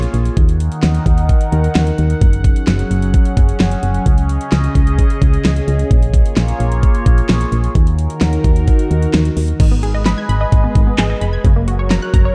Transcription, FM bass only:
0.14 0.30 A#1 loud
0.37 0.69 D#2 loud
0.83 0.99 D#2 loud
1.06 1.30 D#2 loud
1.52 1.68 D#2 loud
1.75 1.92 D#2 loud
1.99 2.15 D#2 loud
2.21 2.54 F#1 loud
2.68 2.84 F#1 loud
2.91 3.15 F#1 loud
3.37 3.53 F#1 loud
3.60 3.76 F#1 medium
3.83 3.99 F#1 loud
4.06 4.38 C#2 loud
4.52 4.68 C#2 loud
4.75 4.99 C#2 loud
5.22 5.38 C#2 medium
5.45 5.61 C#2 loud
5.68 5.84 C#2 loud
5.91 6.23 A#1 loud
6.37 6.53 A#1 loud
6.60 6.84 A#1 loud
7.06 7.22 A#1 loud
7.29 7.45 A#1 loud
7.52 7.68 A#1 loud
7.75 8.08 D#2 loud
8.21 8.38 D#2 loud
8.44 8.69 D#2 loud
8.91 9.07 D#2 medium
9.14 9.30 D#2 medium
9.37 9.53 D#2 loud
9.60 10.15 G#1 loud
10.29 10.45 G#1 loud
10.52 10.68 G#1 loud
10.75 10.91 G#1 loud
10.98 11.14 G#1 loud
11.21 11.38 F1 medium
11.45 11.99 F#1 loud
12.14 12.30 F#1 loud

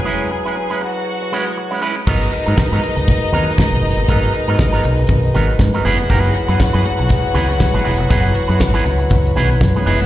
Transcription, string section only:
0.00 0.78 G#4 medium
0.00 0.78 G#5 medium
0.80 1.79 F#4 medium
0.80 1.80 F#5 medium
2.06 5.55 D#4 loud
2.06 5.55 D#5 loud
5.85 9.57 F#4 medium
5.85 9.57 F#5 loud
9.77 9.86 C#4 medium
9.77 9.86 C#5 medium
9.87 9.95 D#4 medium
9.87 9.95 D#5 medium
9.95 10.03 E4 medium
9.95 10.03 E5 medium

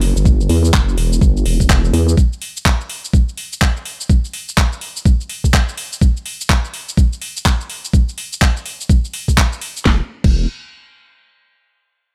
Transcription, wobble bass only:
0.00 0.14 F#1 loud
0.16 0.48 G1 loud
0.49 0.72 E2 medium
0.73 0.96 F#1 loud
0.97 1.20 E1 medium
1.21 1.44 G1 medium
1.45 1.92 E1 medium
1.93 2.16 E2 loud
9.86 10.01 E1 medium
10.24 10.47 E1 loud

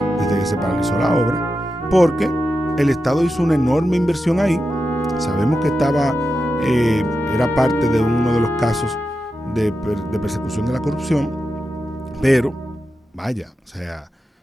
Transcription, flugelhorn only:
0.00 0.17 G#4 medium
0.17 0.57 G#4 medium
0.58 1.83 F4 medium
1.81 3.67 F#4 medium
4.29 4.71 D#4 soft
4.70 5.12 F#4 soft
5.11 5.53 F4 soft
5.51 5.92 D#4 soft
5.92 6.35 D#4 soft
6.34 6.76 C#4 soft
6.74 8.01 D4 soft
7.99 8.97 F4 soft
9.33 12.73 D#4 soft

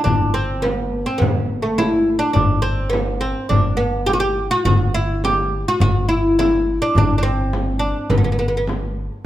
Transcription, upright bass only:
0.05 1.03 G1 medium
1.20 2.17 G1 medium
2.35 3.32 G1 medium
3.50 4.47 G1 medium
4.65 5.62 G1 medium
5.80 6.77 G1 medium
6.95 7.92 G1 medium
8.10 9.07 G1 medium

